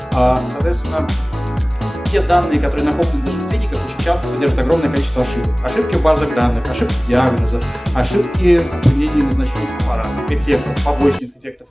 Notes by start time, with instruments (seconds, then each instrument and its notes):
Already playing: clean electric guitar E3 A3 C#4 G#4, violin section A3 G#5 E6
0.01 analog synth bass C#2, closed hi-hat, tambourine
0.11 analog synth bass C#2, clean electric guitar E3 A3 G#4, kick, snare, closed hi-hat, tambourine
0.25 analog synth bass F#2, clean electric guitar A3 C#4 G#4, closed hi-hat, tambourine
0.36 analog synth bass B2, analog polysynth A3 D4 E4 F#4 D5, open hi-hat
0.49 clean electric guitar A3 C#4 G#4, closed hi-hat, tambourine
0.60 analog synth bass E2, clean electric guitar F#3 B3 D4 A4, violin section A4 F#5 D6, kick, closed hi-hat, tambourine
0.73 clean electric guitar B3 D4 A4, closed hi-hat, tambourine
0.84 analog synth bass E2, analog polysynth A3 D4 E4 F#4 B4, open hi-hat
0.97 analog synth bass E2, clean electric guitar B3 D4 A4, tambourine
1.08 clean electric guitar F#3 B3 D4 A4, kick, snare, closed hi-hat, tambourine
1.21 clean electric guitar B3 D4 A4, closed hi-hat, tambourine
1.32 analog synth bass A1, clean electric guitar E3 B3 C#4 G#4, analog polysynth A3 C#4 E4 G#4 B4, violin section B4 G#5 C#6, open hi-hat
1.47 closed hi-hat, tambourine
1.57 kick, closed hi-hat, tambourine
1.70 clean electric guitar B3 C#4 G#4, closed hi-hat, tambourine
1.80 analog synth bass A2, clean electric guitar E3 B3 C#4 G#4, analog polysynth A3 C#4 E4 G#4 B4, open hi-hat
1.94 analog synth bass E2, analog polysynth A3 C#4 E4 G#4 C#5, closed hi-hat, tambourine
2.05 analog synth bass E2, clean electric guitar E3 B3 C#4 G#4, kick, snare, closed hi-hat, tambourine
2.19 analog synth bass A1, clean electric guitar B3 C#4 G#4, closed hi-hat, tambourine
2.29 analog synth bass C#2, analog polysynth A3 C#4 E4 G#4 B4, open hi-hat
2.43 analog polysynth A3 D4 E4 F#4 C#5, clean electric guitar B3 C#4 G#4, closed hi-hat, tambourine
2.53 analog synth bass D2, clean electric guitar E3 A3 C#4 F#4, violin section C#5 F#5 E6, kick, closed hi-hat, tambourine
2.67 clean electric guitar A3 C#4 F#4, closed hi-hat, tambourine
2.78 analog synth bass D2, analog polysynth A3 D4 E4 F#4 C#5, open hi-hat
2.91 analog synth bass D2, clean electric guitar A3 C#4 F#4, closed hi-hat, tambourine
3.02 clean electric guitar E3 A3 C#4 F#4, kick, snare, closed hi-hat, tambourine
3.16 clean electric guitar A3 C#4 F#4, closed hi-hat, tambourine
3.26 analog synth bass F#2, clean electric guitar E3 A3 C#4 F#4, analog polysynth A3 D4 E4 F#4 C#5, open hi-hat
3.40 closed hi-hat, tambourine
3.50 clean electric guitar E3 A3 C#4 G#4, violin section A3 G#5, analog polysynth A3 E4 F#4 G#4 E5, kick, closed hi-hat, tambourine
3.64 clean electric guitar A3 C#4 G#4, closed hi-hat, tambourine
3.74 analog synth bass F#1, clean electric guitar E3 A3 C#4 G#4, open hi-hat
3.88 analog synth bass C#2, closed hi-hat, tambourine
3.99 analog synth bass C#2, clean electric guitar E3 A3 C#4 G#4, kick, snare, closed hi-hat, tambourine
4.12 analog synth bass F#2, clean electric guitar A3 C#4 G#4, closed hi-hat, tambourine
4.23 analog synth bass B2, analog polysynth A3 D4 E4 F#4 D5, open hi-hat
4.36 clean electric guitar A3 C#4 G#4, closed hi-hat, tambourine
4.47 analog synth bass E2, clean electric guitar F#3 B3 D4 A4, violin section F#5 D6, kick, closed hi-hat, tambourine
4.60 clean electric guitar B3 D4 A4, closed hi-hat, tambourine
4.71 analog synth bass E2, analog polysynth A3 D4 E4 F#4 B4, open hi-hat
4.84 analog synth bass E2, clean electric guitar B3 D4 A4, closed hi-hat, tambourine
4.95 clean electric guitar F#3 B3 D4 A4, kick, snare, closed hi-hat, tambourine
5.08 clean electric guitar B3 D4 A4, closed hi-hat, tambourine
5.19 analog synth bass A1, clean electric guitar E3 B3 C#4 G#4, analog polysynth A3 C#4 E4 G#4 B4, violin section B4 G#5 C#6, open hi-hat
5.33 closed hi-hat, tambourine
5.44 kick, closed hi-hat, tambourine
5.57 clean electric guitar B3 C#4 G#4, closed hi-hat, tambourine
5.68 clean electric guitar E3 B3 C#4 G#4, analog polysynth A3 C#4 E4 G#4 B4, open hi-hat
5.81 analog synth bass E2, analog polysynth A3 C#4 E4 G#4 C#5, closed hi-hat, tambourine
5.92 analog synth bass E2, clean electric guitar E3 C#4 G#4, kick, snare, closed hi-hat, tambourine
6.05 clean electric guitar B3 C#4 G#4, closed hi-hat, tambourine
6.16 analog synth bass C#2, analog polysynth A3 C#4 E4 G#4 B4, open hi-hat
6.29 analog polysynth A3 D4 E4 F#4 C#5, clean electric guitar B3 C#4 G#4, closed hi-hat, tambourine
6.40 analog synth bass D2, clean electric guitar E3 A3 C#4 F#4, violin section C#5 F#5 E6, kick, closed hi-hat, tambourine
6.54 closed hi-hat, tambourine
6.64 analog synth bass D2, analog polysynth A3 D4 E4 F#4 C#5, cross-stick, open hi-hat
6.78 analog synth bass D2, clean electric guitar A3 C#4 F#4, closed hi-hat, tambourine
6.89 clean electric guitar E3 A3 C#4 F#4, kick, snare, closed hi-hat, tambourine
7.02 clean electric guitar A3 C#4 F#4, closed hi-hat, tambourine
7.13 analog synth bass F#2, clean electric guitar E3 A3 C#4 F#4, analog polysynth A3 D4 E4 F#4 C#5, open hi-hat
7.27 cross-stick, closed hi-hat, tambourine
7.37 clean electric guitar E3 A3 C#4 G#4, analog polysynth A3 E4 F#4 G#4 E5, violin section A3 G#5 E6, kick, closed hi-hat, tambourine
7.51 clean electric guitar A3 C#4 G#4, closed hi-hat, tambourine
7.61 analog synth bass F#1, clean electric guitar E3 A3 C#4 G#4, open hi-hat
7.75 analog synth bass C#2, cross-stick, closed hi-hat, tambourine
7.86 analog synth bass C#2, clean electric guitar E3 G#4, kick, snare, closed hi-hat, tambourine
7.99 analog synth bass F#2, clean electric guitar A3 C#4 G#4, closed hi-hat, tambourine
8.10 analog synth bass B2, analog polysynth A3 D4 E4 F#4 D5, open hi-hat
8.23 clean electric guitar A3 C#4 G#4, closed hi-hat, tambourine
8.34 analog synth bass E2, clean electric guitar F#3 B3 D4 A4, violin section F#5 D6, kick, closed hi-hat, tambourine
8.47 clean electric guitar B3 D4 A4, closed hi-hat, tambourine
8.58 analog synth bass E2, analog polysynth A3 D4 E4 F#4 B4, cross-stick, open hi-hat
8.71 analog synth bass E2, clean electric guitar B3 D4 A4, closed hi-hat, tambourine
8.82 clean electric guitar F#3 B3 D4 A4, kick, snare, closed hi-hat, tambourine
8.96 clean electric guitar B3 D4 A4, closed hi-hat, tambourine
9.06 analog synth bass A1, clean electric guitar E3 B3 C#4 G#4, analog polysynth A3 C#4 E4 G#4 B4, violin section B4 G#5 C#6, open hi-hat
9.21 cross-stick, closed hi-hat, tambourine
9.31 kick, closed hi-hat, tambourine
9.44 clean electric guitar B3 C#4 G#4, closed hi-hat, tambourine
9.55 analog synth bass A2, clean electric guitar E3 B3 C#4 G#4, analog polysynth A3 C#4 E4 G#4 B4, open hi-hat
9.69 analog synth bass E2, analog polysynth A3 C#4 E4 G#4 C#5, closed hi-hat, tambourine
9.79 analog synth bass E2, clean electric guitar E3 B3 C#4 G#4, kick, snare, closed hi-hat, tambourine
9.92 analog synth bass A1, clean electric guitar B3 C#4 G#4, closed hi-hat, tambourine
10.03 analog synth bass C#2, analog polysynth A3 C#4 E4 G#4 B4, open hi-hat
10.17 analog polysynth A3 D4 E4 F#4 C#5, clean electric guitar B3 C#4 G#4, closed hi-hat, tambourine
10.27 analog synth bass D2, clean electric guitar E3 A3 C#4 F#4, violin section C#5 F#5 E6, kick, closed hi-hat, tambourine
10.41 clean electric guitar A3 C#4 F#4, closed hi-hat, tambourine
10.52 analog synth bass D2, analog polysynth A3 D4 E4 F#4 C#5, cross-stick, open hi-hat
10.65 analog synth bass D2, clean electric guitar A3 C#4 F#4, closed hi-hat, tambourine
10.76 clean electric guitar E3 A3 C#4 F#4, kick, snare, closed hi-hat, tambourine
10.89 clean electric guitar A3 C#4 F#4, closed hi-hat, tambourine
11.00 analog synth bass F#2, clean electric guitar E3 A3 C#4 F#4, analog polysynth A3 D4 E4 F#4 C#5, open hi-hat
11.14 cross-stick, closed hi-hat, tambourine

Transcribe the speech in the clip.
А, соответственно, те данные, которые накоплены даже в клиниках, очень часто содержат огромное количество ошибок. Ошибки в базах данных, ошибки диагнозов, ошибки в применении и назначении препаратов, эффектов, побочных эффектов